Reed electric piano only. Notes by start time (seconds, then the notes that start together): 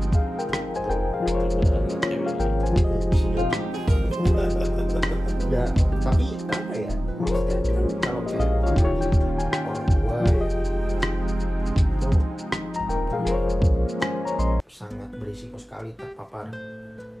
Already playing: F3 F4 G4 G#4 D#5
0.15 G#4 F5
0.39 A#4 G5
0.76 C5 G#5
0.90 A#4 G5
1.14 G#4 F5
1.20 F3 F4
1.26 G#4 A#4
1.32 C5 C#5
2.02 F4 C#5
2.26 G#4 F5
2.40 A#4 G5
2.63 C5 G#5
2.70 F3 F4
2.77 G4 G#4
2.84 D#5
4.20 F3 F4
4.27 G4 G#4
4.34 D#5
7.20 F3 F4
7.26 G#4 A#4
7.32 C5 C#5
8.26 G4 D#5
8.40 G#4 D#5 F5
8.63 F4 C#5 F5
8.70 D#3 D#4
8.77 F4 G4 G5
8.85 C#5
9.01 G5
9.38 G#5
9.52 G5
10.20 F3 F4
10.27 G4 G#4
10.34 C#5
10.41 D#5
12.76 A#5
12.89 A#4 G5
13.13 G#4 F5
13.19 F3 F4
13.25 G#4 A#4
13.31 C5 C#5
14.01 C5 G#5
14.25 C#5 A#5
14.39 D#5 C6